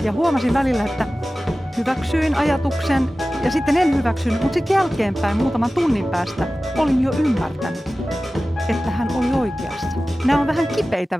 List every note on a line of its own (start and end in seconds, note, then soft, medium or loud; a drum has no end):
0.00 0.39 F#2 medium
0.00 0.20 A4 medium
0.00 0.25 C#5 loud
0.00 kick medium
0.00 closed hi-hat medium
0.14 0.35 D4 medium
0.14 0.35 F#4 medium
0.14 0.35 A4 medium
0.24 0.70 B4 medium
0.24 0.70 D5 medium
0.24 closed hi-hat medium
0.37 cross-stick medium
0.37 closed hi-hat medium
0.49 1.11 B1 loud
0.49 0.71 D4 medium
0.49 0.72 F#4 medium
0.49 0.71 B4 medium
0.49 kick loud
0.49 closed hi-hat medium
0.72 0.80 D5 medium
0.72 0.80 F#5 medium
0.72 closed hi-hat medium
0.82 0.88 F#5 medium
0.86 1.08 D4 medium
0.86 1.08 F#4 medium
0.86 1.08 B4 medium
0.86 0.96 F#5 medium
0.86 cross-stick medium
0.86 closed hi-hat medium
0.97 1.02 F#5 medium
0.97 kick medium
0.97 closed hi-hat medium
1.04 1.11 F#5 medium
1.10 1.20 B2 medium
1.10 1.18 F#5 medium
1.19 1.82 F#2 medium
1.19 1.74 D4 medium
1.19 1.74 F#4 medium
1.19 1.74 B4 medium
1.19 1.25 F#5 medium
1.23 1.33 F#5 medium
1.23 closed hi-hat medium
1.34 1.40 F#5 medium
1.34 cross-stick medium
1.34 closed hi-hat medium
1.42 1.48 F#5 medium
1.47 1.54 F#5 medium
1.47 kick loud
1.47 closed hi-hat medium
1.55 1.62 F#5 medium
1.63 1.69 F#5 medium
1.70 1.76 F#5 medium
1.70 closed hi-hat medium
1.77 1.84 F#5 medium
1.85 1.91 F#5 medium
1.85 cross-stick medium
1.85 closed hi-hat medium
1.92 1.99 F#5 medium
1.96 2.36 D#2 loud
1.96 kick medium
1.96 closed hi-hat medium
2.00 2.07 F#5 medium
2.09 2.31 D4 medium
2.09 2.31 F#4 medium
2.09 2.31 B4 medium
2.22 closed hi-hat medium
2.34 cross-stick loud
2.34 closed hi-hat medium
2.45 3.08 E2 loud
2.45 2.68 E4 medium
2.45 2.68 G#4 medium
2.45 2.67 B4 medium
2.45 2.68 B4 medium
2.45 2.71 D5 loud
2.45 kick loud
2.45 closed hi-hat medium
2.69 3.15 C#5 medium
2.69 3.18 E5 loud
2.69 closed hi-hat medium
2.83 3.05 E4 medium
2.83 3.05 G#4 medium
2.83 3.05 D5 medium
2.83 cross-stick medium
2.83 closed hi-hat medium
2.95 kick medium
2.95 closed hi-hat medium
3.07 3.17 E3 loud
3.18 3.78 B1 medium
3.18 3.71 E4 medium
3.18 3.71 G#4 medium
3.18 3.71 B4 medium
3.18 3.26 E5 medium
3.18 3.26 G#5 loud
3.18 closed hi-hat medium
3.28 3.33 G#5 medium
3.28 cross-stick medium
3.28 closed hi-hat medium
3.34 3.40 G#5 medium
3.41 3.46 G#5 medium
3.41 kick loud
3.41 closed hi-hat medium
3.47 3.54 G#5 medium
3.56 3.62 G#5 medium
3.63 3.70 G#5 medium
3.68 closed hi-hat medium
3.80 4.27 D5 medium
3.80 4.27 F#5 loud
3.80 closed hi-hat medium
3.92 4.32 E2 loud
3.92 kick medium
3.92 closed hi-hat medium
4.04 4.27 E4 medium
4.04 4.27 G#4 medium
4.04 4.27 B4 medium
4.17 closed hi-hat medium
4.29 4.35 C#5 medium
4.29 4.35 E5 medium
4.29 cross-stick medium
4.29 closed hi-hat medium
4.40 5.03 A1 loud
4.40 4.63 D4 medium
4.40 4.63 E4 medium
4.40 4.63 A4 medium
4.40 4.88 A4 medium
4.40 4.88 E5 medium
4.40 kick loud
4.40 closed hi-hat medium
4.66 closed hi-hat medium
4.78 5.01 D4 medium
4.78 5.01 E4 medium
4.78 5.01 A4 medium
4.78 cross-stick medium
4.78 closed hi-hat medium
4.91 kick medium
4.91 closed hi-hat medium
5.03 5.13 A2 loud
5.15 5.35 E2 medium
5.15 5.40 D4 medium
5.15 5.38 E4 medium
5.15 5.38 A4 loud
5.15 closed hi-hat medium
5.28 cross-stick medium
5.28 closed hi-hat medium
5.39 5.80 A1 loud
5.39 5.89 C#4 medium
5.39 5.89 E4 medium
5.39 5.89 A4 loud
5.39 kick loud
5.39 closed hi-hat medium
5.64 closed hi-hat medium
5.78 cross-stick medium
5.78 closed hi-hat medium
5.89 6.29 A1 medium
5.89 kick medium
5.89 closed hi-hat medium
6.00 6.23 C#4 medium
6.00 6.23 E4 medium
6.00 6.23 A4 medium
6.14 closed hi-hat medium
6.27 cross-stick medium
6.27 closed hi-hat medium
6.37 7.02 B1 loud
6.37 6.60 B3 medium
6.37 6.60 D4 medium
6.37 6.60 F#4 medium
6.37 6.61 C#5 medium
6.37 6.61 E5 medium
6.37 kick loud
6.37 closed hi-hat medium
6.62 7.09 C#5 medium
6.62 7.13 E5 loud
6.62 closed hi-hat medium
6.74 6.97 B3 medium
6.74 6.97 D4 medium
6.74 6.97 F#4 medium
6.74 cross-stick medium
6.74 closed hi-hat medium
6.74 high conga medium
6.87 kick medium
6.87 closed hi-hat medium
7.00 7.10 B2 loud
7.10 7.72 F#2 medium
7.10 7.64 B3 medium
7.10 7.64 D4 medium
7.10 7.64 A4 medium
7.10 7.33 B4 medium
7.10 7.37 D5 medium
7.10 closed hi-hat medium
7.10 high conga medium
7.10 low conga medium
7.24 cross-stick medium
7.24 closed hi-hat medium
7.34 7.47 F#4 medium
7.34 7.46 B4 medium
7.34 kick loud
7.34 closed hi-hat medium
7.59 8.07 A4 medium
7.59 8.11 C#5 medium
7.59 closed hi-hat medium
7.59 high conga medium
7.74 closed hi-hat medium
7.86 8.25 B1 medium
7.86 kick medium
7.86 closed hi-hat medium
7.98 8.20 B3 medium
7.98 8.21 D4 medium
7.98 8.21 F#4 medium
7.98 high conga medium
8.07 8.56 B4 medium
8.07 8.54 E5 loud
8.07 closed hi-hat medium
8.11 low conga medium
8.23 cross-stick medium
8.23 closed hi-hat medium
8.34 8.97 E2 loud
8.34 8.57 B3 medium
8.34 8.57 E4 medium
8.34 8.56 G#4 medium
8.34 kick loud
8.34 closed hi-hat medium
8.56 8.66 E5 medium
8.56 8.64 G#5 loud
8.56 closed hi-hat medium
8.65 8.70 G#5 medium
8.71 8.94 B3 medium
8.71 8.94 E4 medium
8.71 8.94 G#4 medium
8.71 8.77 G#5 medium
8.71 cross-stick medium
8.71 closed hi-hat medium
8.71 high conga medium
8.78 8.87 G#5 medium
8.84 kick medium
8.84 closed hi-hat medium
8.88 8.94 G#5 medium
8.95 9.06 E3 medium
8.95 9.02 G#5 medium
9.03 9.09 G#5 medium
9.07 9.68 B1 medium
9.07 9.60 B3 medium
9.07 9.60 E4 medium
9.07 9.60 B4 medium
9.07 9.18 G#5 medium
9.07 closed hi-hat medium
9.07 high conga medium
9.07 low conga medium
9.19 9.26 G#5 medium
9.19 cross-stick medium
9.19 closed hi-hat medium
9.33 9.39 G#5 medium
9.33 kick loud
9.33 closed hi-hat medium
9.40 9.46 G#5 medium
9.47 9.54 G#5 medium
9.55 9.62 G#5 medium
9.55 closed hi-hat medium
9.59 9.70 G#5 medium
9.59 high conga medium
9.70 9.77 G#5 medium
9.70 cross-stick medium
9.70 closed hi-hat medium
9.78 9.83 G#5 medium
9.78 closed hi-hat medium
9.82 10.22 E2 medium
9.82 9.92 G#5 medium
9.82 kick medium
9.95 10.17 B3 medium
9.95 10.17 E4 medium
9.95 10.17 F#4 medium
9.95 high conga medium
10.07 closed hi-hat medium
10.07 low conga medium
10.20 cross-stick medium
10.20 closed hi-hat medium
10.31 10.93 A1 loud
10.31 10.54 C#4 medium
10.31 10.54 E4 medium
10.31 10.54 A4 medium
10.31 10.54 C#5 medium
10.31 10.55 E5 loud
10.31 kick loud
10.31 closed hi-hat medium
10.56 10.94 C#5 medium
10.56 10.94 E5 loud
10.56 closed hi-hat medium
10.69 10.91 C#4 medium
10.69 10.91 E4 medium
10.69 10.91 A4 medium
10.69 cross-stick medium
10.69 closed hi-hat medium
10.69 high conga medium
10.81 kick medium
10.81 closed hi-hat medium